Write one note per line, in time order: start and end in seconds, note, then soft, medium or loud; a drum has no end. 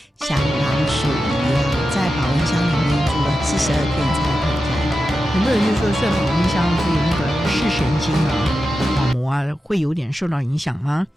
0.21 0.36 D4 medium
0.21 0.38 D5 medium
0.35 0.52 A1 medium
0.35 0.53 A2 medium
0.35 0.53 E3 medium
0.35 0.52 A3 medium
0.35 0.53 C#4 medium
0.35 kick loud
0.35 floor tom medium
0.40 0.55 C#5 medium
0.54 0.69 G2 medium
0.54 0.68 A2 medium
0.54 0.69 E3 medium
0.54 0.70 A3 medium
0.54 0.70 C#4 medium
0.54 0.71 C#5 medium
0.54 floor tom medium
0.69 0.86 A1 medium
0.69 0.87 A2 medium
0.69 0.87 E3 medium
0.69 0.86 A3 medium
0.69 0.87 C#4 medium
0.69 0.89 C#5 medium
0.69 floor tom medium
0.87 1.03 A1 medium
0.87 1.03 A2 medium
0.87 1.03 E3 medium
0.87 1.04 A3 medium
0.87 1.27 A3 medium
0.87 1.31 A4 medium
0.87 kick medium
0.87 floor tom medium
1.04 1.20 A1 medium
1.04 1.21 A2 medium
1.04 1.20 E3 medium
1.04 1.20 A3 medium
1.04 kick medium
1.04 floor tom medium
1.21 1.36 E2 medium
1.21 1.36 A2 medium
1.21 1.37 E3 medium
1.21 1.37 A3 medium
1.21 floor tom medium
1.30 1.53 C#4 medium
1.30 1.56 C#5 medium
1.37 1.53 E2 medium
1.37 1.54 A2 medium
1.37 1.54 E3 medium
1.37 1.53 A3 medium
1.37 floor tom medium
1.54 1.70 A1 medium
1.54 1.71 A2 medium
1.54 1.71 E3 medium
1.54 1.70 A3 medium
1.54 1.71 C#4 medium
1.54 1.72 C#5 medium
1.54 kick medium
1.54 floor tom medium
1.72 1.87 A#1 medium
1.72 1.89 A#2 medium
1.72 1.88 F3 medium
1.72 1.87 A#3 medium
1.72 1.88 A#3 medium
1.72 1.90 A#4 medium
1.72 kick loud
1.72 floor tom medium
1.88 2.04 F2 medium
1.88 2.05 A#2 medium
1.88 2.06 F3 medium
1.88 2.06 A#3 medium
1.88 2.21 A#3 medium
1.88 2.24 A#4 medium
1.88 floor tom medium
2.05 2.36 A#1 medium
2.05 2.23 A#2 medium
2.05 2.22 F3 medium
2.05 2.21 A#3 medium
2.05 floor tom medium
2.23 2.37 A#2 medium
2.23 2.38 F3 medium
2.23 2.39 A#3 medium
2.23 2.39 C4 medium
2.23 2.41 C5 medium
2.23 kick medium
2.23 floor tom medium
2.39 2.55 A#1 medium
2.39 2.56 A#2 medium
2.39 2.56 F3 medium
2.39 2.55 A#3 loud
2.39 2.55 A#3 medium
2.39 2.55 A#4 medium
2.39 kick medium
2.39 floor tom medium
2.56 2.71 A#1 medium
2.56 2.70 A#2 medium
2.56 2.71 F3 medium
2.56 2.72 A#3 medium
2.56 2.73 A#4 medium
2.56 floor tom medium
2.72 2.88 A#1 medium
2.72 2.89 A#2 medium
2.72 2.89 F3 medium
2.72 2.89 A3 medium
2.72 2.88 A#3 medium
2.72 2.91 A4 medium
2.72 floor tom medium
2.89 3.05 G2 medium
2.89 3.05 A#2 medium
2.89 3.06 F3 medium
2.89 3.05 A#3 medium
2.89 3.06 F4 medium
2.89 3.08 F5 medium
2.89 kick medium
2.89 floor tom medium
3.06 3.22 C2 medium
3.06 3.23 C3 medium
3.06 3.23 G3 medium
3.06 3.22 C4 medium
3.06 3.23 E4 medium
3.06 3.24 E5 loud
3.06 kick loud
3.06 floor tom medium
3.23 3.38 A#2 medium
3.23 3.39 C3 medium
3.23 3.40 G3 medium
3.23 3.40 C4 medium
3.23 3.40 E4 medium
3.23 3.40 E5 loud
3.23 floor tom medium
3.40 3.56 C2 medium
3.40 3.56 C3 medium
3.40 3.56 G3 medium
3.40 3.55 C4 medium
3.40 3.56 E4 medium
3.40 3.58 E5 medium
3.40 floor tom medium
3.56 3.73 C2 medium
3.56 3.71 C3 medium
3.56 3.72 G3 medium
3.56 3.72 C4 medium
3.56 3.97 C4 medium
3.56 4.01 C5 medium
3.56 kick medium
3.56 floor tom medium
3.72 3.90 C2 medium
3.72 3.89 C3 medium
3.72 3.89 G3 medium
3.72 3.88 C4 medium
3.72 kick medium
3.72 floor tom medium
3.90 4.06 G2 medium
3.90 4.06 C3 medium
3.90 4.06 G3 medium
3.90 4.07 C4 medium
3.90 floor tom medium
4.00 4.23 E4 medium
4.00 4.24 E5 medium
4.07 4.23 G2 medium
4.07 4.23 C3 medium
4.07 4.24 G3 medium
4.07 4.24 C4 medium
4.07 floor tom medium
4.24 4.40 D1 medium
4.24 4.41 D2 medium
4.24 4.40 A2 medium
4.24 4.40 D3 medium
4.24 4.41 E4 medium
4.24 4.43 E5 medium
4.24 kick loud
4.24 floor tom medium
4.41 4.57 D1 medium
4.41 4.57 D2 medium
4.41 4.58 A2 medium
4.41 4.58 D3 loud
4.41 4.58 D4 medium
4.41 4.58 D5 medium
4.41 floor tom medium
4.57 4.73 A1 medium
4.57 4.76 D2 medium
4.57 4.75 A2 medium
4.57 4.75 D3 medium
4.57 4.91 D4 medium
4.57 4.91 D5 medium
4.57 floor tom medium
4.74 5.05 D1 medium
4.74 4.91 D2 medium
4.74 4.92 A2 medium
4.74 4.92 D3 medium
4.74 floor tom medium
4.92 5.09 D2 medium
4.92 5.08 A2 medium
4.92 5.08 D3 medium
4.92 5.08 E4 medium
4.92 5.09 E5 medium
4.92 kick medium
4.92 floor tom medium
5.09 5.24 D1 medium
5.09 5.25 D2 medium
5.09 5.25 A2 medium
5.09 5.27 D3 medium
5.09 5.25 D4 medium
5.09 5.24 D5 medium
5.09 kick loud
5.09 floor tom medium
5.26 5.41 D1 medium
5.26 5.43 D2 medium
5.26 5.42 A2 medium
5.26 5.41 D3 medium
5.26 5.42 D4 medium
5.26 5.42 D5 medium
5.26 floor tom medium
5.42 5.58 D1 medium
5.42 5.57 D2 medium
5.42 5.58 A2 medium
5.42 5.58 D3 medium
5.42 5.66 C4 medium
5.42 5.66 C5 medium
5.42 snare soft
5.58 5.75 G1 medium
5.58 5.75 D2 medium
5.58 5.75 A2 medium
5.58 5.76 D3 medium
5.58 snare medium
5.77 5.92 A1 medium
5.77 5.93 A2 medium
5.77 5.92 E3 medium
5.77 5.92 A3 medium
5.77 kick loud
5.77 floor tom medium
5.93 6.09 G2 medium
5.93 6.08 A2 medium
5.93 6.09 E3 medium
5.93 6.09 A3 medium
5.93 6.25 C#4 medium
5.93 6.28 C#5 medium
5.93 floor tom soft
6.09 6.25 A1 medium
6.09 6.27 A2 medium
6.09 6.26 E3 medium
6.09 6.26 A3 medium
6.09 snare medium
6.09 floor tom medium
6.27 6.43 A1 medium
6.27 6.42 A2 medium
6.27 6.43 E3 medium
6.27 6.44 A3 medium
6.27 6.60 E4 medium
6.27 6.60 E5 medium
6.27 kick medium
6.27 floor tom medium
6.43 6.60 A1 medium
6.43 6.61 A2 medium
6.43 6.60 E3 medium
6.43 6.59 A3 medium
6.43 kick loud
6.43 floor tom medium
6.61 6.76 E2 medium
6.61 6.76 A2 medium
6.61 6.76 E3 medium
6.61 6.77 A3 medium
6.61 6.77 F4 medium
6.61 6.77 F5 medium
6.61 floor tom medium
6.77 6.93 E2 medium
6.77 6.94 A2 medium
6.77 6.93 E3 medium
6.77 6.93 A3 medium
6.77 6.94 E4 medium
6.77 6.94 E5 medium
6.77 snare medium
6.77 floor tom medium
6.94 7.10 A1 medium
6.94 7.10 A2 medium
6.94 7.11 E3 medium
6.94 7.10 A3 medium
6.94 7.11 E4 medium
6.94 7.12 E5 medium
6.94 kick medium
6.94 floor tom medium
7.11 7.27 A#1 medium
7.11 7.27 A#2 medium
7.11 7.26 F3 medium
7.11 7.26 A#3 loud
7.11 7.17 D4 medium
7.11 7.16 D5 medium
7.11 kick loud
7.11 floor tom medium
7.28 7.43 F2 medium
7.28 7.43 A#2 medium
7.28 7.44 F3 medium
7.28 7.45 A#3 medium
7.28 7.44 D4 medium
7.28 7.46 D5 medium
7.28 floor tom medium
7.45 7.76 A#1 medium
7.45 7.61 A#2 medium
7.45 7.60 F3 medium
7.45 7.77 A#3 medium
7.45 7.59 A#3 medium
7.45 7.76 A#4 medium
7.45 snare loud
7.45 floor tom medium
7.60 7.77 A#2 medium
7.60 7.77 F3 medium
7.60 7.78 A#3 medium
7.60 kick medium
7.60 floor tom medium
7.78 7.94 A#1 medium
7.78 7.94 A#2 medium
7.78 7.94 F3 medium
7.78 7.93 A#3 loud
7.78 kick loud
7.78 floor tom medium
7.94 8.11 A#1 medium
7.94 8.11 A#2 medium
7.94 8.12 F3 medium
7.94 8.12 A#3 medium
7.94 floor tom medium
8.12 8.28 A#1 medium
8.12 8.29 A#2 medium
8.12 8.28 F3 medium
8.12 8.28 A#3 medium
8.12 snare medium
8.12 floor tom medium
8.29 8.45 G2 medium
8.29 8.45 A#2 medium
8.29 8.45 F3 medium
8.29 8.45 A#3 medium
8.29 8.46 D4 medium
8.29 8.45 D5 medium
8.29 kick medium
8.29 floor tom medium
8.46 8.62 C2 medium
8.46 8.63 C3 medium
8.46 8.62 G3 medium
8.46 8.61 C4 loud
8.46 8.63 C4 medium
8.46 8.63 C5 loud
8.46 kick loud
8.46 floor tom medium
8.62 8.78 A#2 medium
8.62 8.78 C3 medium
8.62 8.79 G3 medium
8.62 8.80 C4 medium
8.62 8.96 C4 medium
8.62 8.96 C5 medium
8.62 floor tom medium
8.79 8.95 C2 medium
8.79 8.96 C3 medium
8.79 8.96 G3 medium
8.79 8.95 C4 medium
8.79 snare loud
8.79 floor tom medium
8.96 9.12 C2 medium
8.96 9.13 C3 medium
8.96 9.13 G3 medium
8.96 9.13 C4 medium
8.96 9.13 C5 medium
8.96 kick medium
8.96 floor tom medium